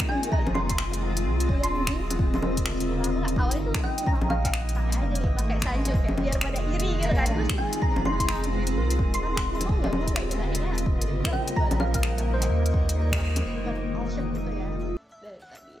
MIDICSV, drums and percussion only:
0, 0, Header, 1, 2, 480
1, 0, Start_track
1, 0, Key_signature, -4, "minor"
1, 0, Tempo, 468750
1, 325, Time_signature, 4, 2, 24, 8
1, 15328, End_track
2, 0, Start_track
2, 0, Title_t, "Drums"
2, 88, Note_on_c, 9, 61, 38
2, 191, Note_off_c, 9, 61, 0
2, 237, Note_on_c, 9, 42, 59
2, 325, Note_on_c, 9, 36, 126
2, 339, Note_off_c, 9, 42, 0
2, 428, Note_off_c, 9, 36, 0
2, 477, Note_on_c, 9, 61, 61
2, 564, Note_off_c, 9, 61, 0
2, 564, Note_on_c, 9, 61, 65
2, 667, Note_off_c, 9, 61, 0
2, 711, Note_on_c, 9, 42, 59
2, 715, Note_on_c, 9, 36, 67
2, 803, Note_on_c, 9, 26, 109
2, 814, Note_off_c, 9, 42, 0
2, 817, Note_off_c, 9, 36, 0
2, 905, Note_off_c, 9, 26, 0
2, 957, Note_on_c, 9, 42, 47
2, 1059, Note_off_c, 9, 42, 0
2, 1195, Note_on_c, 9, 42, 59
2, 1298, Note_off_c, 9, 42, 0
2, 1436, Note_on_c, 9, 42, 49
2, 1525, Note_on_c, 9, 36, 110
2, 1539, Note_off_c, 9, 42, 0
2, 1627, Note_off_c, 9, 36, 0
2, 1674, Note_on_c, 9, 42, 56
2, 1777, Note_off_c, 9, 42, 0
2, 1914, Note_on_c, 9, 36, 60
2, 1916, Note_on_c, 9, 26, 112
2, 1916, Note_on_c, 9, 42, 34
2, 2016, Note_off_c, 9, 36, 0
2, 2019, Note_off_c, 9, 26, 0
2, 2019, Note_off_c, 9, 42, 0
2, 2155, Note_on_c, 9, 42, 60
2, 2155, Note_on_c, 9, 61, 40
2, 2243, Note_on_c, 9, 36, 127
2, 2258, Note_off_c, 9, 42, 0
2, 2258, Note_off_c, 9, 61, 0
2, 2345, Note_off_c, 9, 36, 0
2, 2394, Note_on_c, 9, 61, 58
2, 2483, Note_off_c, 9, 61, 0
2, 2483, Note_on_c, 9, 61, 65
2, 2585, Note_off_c, 9, 61, 0
2, 2633, Note_on_c, 9, 36, 64
2, 2634, Note_on_c, 9, 42, 59
2, 2720, Note_on_c, 9, 26, 106
2, 2735, Note_off_c, 9, 36, 0
2, 2737, Note_off_c, 9, 42, 0
2, 2822, Note_off_c, 9, 26, 0
2, 2871, Note_on_c, 9, 42, 49
2, 2973, Note_off_c, 9, 42, 0
2, 3113, Note_on_c, 9, 42, 59
2, 3216, Note_off_c, 9, 42, 0
2, 3358, Note_on_c, 9, 42, 46
2, 3444, Note_on_c, 9, 36, 114
2, 3461, Note_off_c, 9, 42, 0
2, 3546, Note_off_c, 9, 36, 0
2, 3597, Note_on_c, 9, 42, 58
2, 3699, Note_off_c, 9, 42, 0
2, 3833, Note_on_c, 9, 36, 112
2, 3835, Note_on_c, 9, 26, 115
2, 3835, Note_on_c, 9, 42, 31
2, 3929, Note_on_c, 9, 61, 36
2, 3935, Note_off_c, 9, 36, 0
2, 3937, Note_off_c, 9, 26, 0
2, 3937, Note_off_c, 9, 42, 0
2, 4031, Note_off_c, 9, 61, 0
2, 4075, Note_on_c, 9, 42, 59
2, 4162, Note_on_c, 9, 36, 127
2, 4177, Note_off_c, 9, 42, 0
2, 4264, Note_off_c, 9, 36, 0
2, 4316, Note_on_c, 9, 61, 56
2, 4404, Note_off_c, 9, 61, 0
2, 4404, Note_on_c, 9, 61, 60
2, 4506, Note_off_c, 9, 61, 0
2, 4553, Note_on_c, 9, 36, 63
2, 4556, Note_on_c, 9, 42, 54
2, 4644, Note_on_c, 9, 26, 111
2, 4655, Note_off_c, 9, 36, 0
2, 4658, Note_off_c, 9, 42, 0
2, 4747, Note_off_c, 9, 26, 0
2, 4800, Note_on_c, 9, 42, 46
2, 4903, Note_off_c, 9, 42, 0
2, 5041, Note_on_c, 9, 42, 56
2, 5144, Note_off_c, 9, 42, 0
2, 5277, Note_on_c, 9, 42, 45
2, 5363, Note_on_c, 9, 36, 111
2, 5379, Note_off_c, 9, 42, 0
2, 5465, Note_off_c, 9, 36, 0
2, 5515, Note_on_c, 9, 42, 51
2, 5617, Note_off_c, 9, 42, 0
2, 5753, Note_on_c, 9, 36, 64
2, 5755, Note_on_c, 9, 26, 110
2, 5755, Note_on_c, 9, 42, 32
2, 5855, Note_off_c, 9, 36, 0
2, 5857, Note_off_c, 9, 26, 0
2, 5857, Note_off_c, 9, 42, 0
2, 5993, Note_on_c, 9, 42, 56
2, 5993, Note_on_c, 9, 61, 37
2, 6081, Note_on_c, 9, 36, 124
2, 6096, Note_off_c, 9, 42, 0
2, 6096, Note_off_c, 9, 61, 0
2, 6184, Note_off_c, 9, 36, 0
2, 6231, Note_on_c, 9, 61, 58
2, 6324, Note_off_c, 9, 61, 0
2, 6324, Note_on_c, 9, 61, 61
2, 6426, Note_off_c, 9, 61, 0
2, 6472, Note_on_c, 9, 36, 61
2, 6476, Note_on_c, 9, 42, 52
2, 6567, Note_on_c, 9, 26, 108
2, 6574, Note_off_c, 9, 36, 0
2, 6579, Note_off_c, 9, 42, 0
2, 6669, Note_off_c, 9, 26, 0
2, 6715, Note_on_c, 9, 42, 42
2, 6818, Note_off_c, 9, 42, 0
2, 6959, Note_on_c, 9, 42, 54
2, 7061, Note_off_c, 9, 42, 0
2, 7195, Note_on_c, 9, 42, 44
2, 7283, Note_on_c, 9, 36, 111
2, 7297, Note_off_c, 9, 42, 0
2, 7386, Note_off_c, 9, 36, 0
2, 7433, Note_on_c, 9, 42, 52
2, 7536, Note_off_c, 9, 42, 0
2, 7674, Note_on_c, 9, 36, 103
2, 7675, Note_on_c, 9, 26, 105
2, 7675, Note_on_c, 9, 42, 30
2, 7767, Note_on_c, 9, 61, 36
2, 7776, Note_off_c, 9, 36, 0
2, 7777, Note_off_c, 9, 26, 0
2, 7777, Note_off_c, 9, 42, 0
2, 7869, Note_off_c, 9, 61, 0
2, 7912, Note_on_c, 9, 42, 59
2, 8006, Note_on_c, 9, 36, 116
2, 8015, Note_off_c, 9, 42, 0
2, 8108, Note_off_c, 9, 36, 0
2, 8154, Note_on_c, 9, 61, 62
2, 8247, Note_off_c, 9, 61, 0
2, 8247, Note_on_c, 9, 61, 65
2, 8349, Note_off_c, 9, 61, 0
2, 8394, Note_on_c, 9, 36, 62
2, 8398, Note_on_c, 9, 42, 54
2, 8484, Note_on_c, 9, 26, 101
2, 8497, Note_off_c, 9, 36, 0
2, 8501, Note_off_c, 9, 42, 0
2, 8587, Note_off_c, 9, 26, 0
2, 8639, Note_on_c, 9, 42, 43
2, 8742, Note_off_c, 9, 42, 0
2, 8876, Note_on_c, 9, 42, 55
2, 8979, Note_off_c, 9, 42, 0
2, 9118, Note_on_c, 9, 42, 44
2, 9206, Note_on_c, 9, 36, 107
2, 9221, Note_off_c, 9, 42, 0
2, 9308, Note_off_c, 9, 36, 0
2, 9358, Note_on_c, 9, 42, 55
2, 9460, Note_off_c, 9, 42, 0
2, 9594, Note_on_c, 9, 36, 63
2, 9599, Note_on_c, 9, 26, 99
2, 9599, Note_on_c, 9, 42, 30
2, 9697, Note_off_c, 9, 36, 0
2, 9701, Note_off_c, 9, 26, 0
2, 9701, Note_off_c, 9, 42, 0
2, 9838, Note_on_c, 9, 42, 56
2, 9838, Note_on_c, 9, 61, 38
2, 9924, Note_on_c, 9, 36, 122
2, 9940, Note_off_c, 9, 42, 0
2, 9940, Note_off_c, 9, 61, 0
2, 10026, Note_off_c, 9, 36, 0
2, 10075, Note_on_c, 9, 61, 64
2, 10165, Note_off_c, 9, 61, 0
2, 10165, Note_on_c, 9, 61, 66
2, 10267, Note_off_c, 9, 61, 0
2, 10313, Note_on_c, 9, 36, 59
2, 10317, Note_on_c, 9, 42, 54
2, 10404, Note_on_c, 9, 26, 98
2, 10415, Note_off_c, 9, 36, 0
2, 10420, Note_off_c, 9, 42, 0
2, 10506, Note_off_c, 9, 26, 0
2, 10558, Note_on_c, 9, 42, 45
2, 10661, Note_off_c, 9, 42, 0
2, 10801, Note_on_c, 9, 42, 57
2, 10903, Note_off_c, 9, 42, 0
2, 11037, Note_on_c, 9, 42, 45
2, 11122, Note_on_c, 9, 36, 101
2, 11139, Note_off_c, 9, 42, 0
2, 11225, Note_off_c, 9, 36, 0
2, 11279, Note_on_c, 9, 42, 52
2, 11382, Note_off_c, 9, 42, 0
2, 11513, Note_on_c, 9, 36, 104
2, 11520, Note_on_c, 9, 26, 103
2, 11520, Note_on_c, 9, 42, 31
2, 11604, Note_on_c, 9, 61, 38
2, 11615, Note_off_c, 9, 36, 0
2, 11622, Note_off_c, 9, 26, 0
2, 11622, Note_off_c, 9, 42, 0
2, 11706, Note_off_c, 9, 61, 0
2, 11751, Note_on_c, 9, 42, 55
2, 11842, Note_on_c, 9, 36, 120
2, 11853, Note_off_c, 9, 42, 0
2, 11944, Note_off_c, 9, 36, 0
2, 11991, Note_on_c, 9, 42, 32
2, 11991, Note_on_c, 9, 61, 67
2, 12082, Note_off_c, 9, 61, 0
2, 12082, Note_on_c, 9, 61, 69
2, 12093, Note_off_c, 9, 42, 0
2, 12184, Note_off_c, 9, 61, 0
2, 12228, Note_on_c, 9, 42, 59
2, 12232, Note_on_c, 9, 36, 61
2, 12320, Note_on_c, 9, 26, 109
2, 12330, Note_off_c, 9, 42, 0
2, 12334, Note_off_c, 9, 36, 0
2, 12423, Note_off_c, 9, 26, 0
2, 12474, Note_on_c, 9, 42, 49
2, 12577, Note_off_c, 9, 42, 0
2, 12716, Note_on_c, 9, 42, 60
2, 12818, Note_off_c, 9, 42, 0
2, 12961, Note_on_c, 9, 42, 46
2, 13045, Note_on_c, 9, 36, 104
2, 13063, Note_off_c, 9, 42, 0
2, 13147, Note_off_c, 9, 36, 0
2, 13200, Note_on_c, 9, 42, 58
2, 13302, Note_off_c, 9, 42, 0
2, 13433, Note_on_c, 9, 36, 58
2, 13444, Note_on_c, 9, 26, 103
2, 13444, Note_on_c, 9, 42, 34
2, 13536, Note_off_c, 9, 36, 0
2, 13546, Note_off_c, 9, 26, 0
2, 13546, Note_off_c, 9, 42, 0
2, 13682, Note_on_c, 9, 42, 59
2, 13682, Note_on_c, 9, 61, 41
2, 13784, Note_off_c, 9, 42, 0
2, 13784, Note_off_c, 9, 61, 0
2, 14162, Note_on_c, 9, 42, 47
2, 14264, Note_off_c, 9, 42, 0
2, 14396, Note_on_c, 9, 42, 41
2, 14499, Note_off_c, 9, 42, 0
2, 14638, Note_on_c, 9, 42, 50
2, 14741, Note_off_c, 9, 42, 0
2, 14875, Note_on_c, 9, 42, 40
2, 14977, Note_off_c, 9, 42, 0
2, 15114, Note_on_c, 9, 42, 52
2, 15216, Note_off_c, 9, 42, 0
2, 15328, End_track
0, 0, End_of_file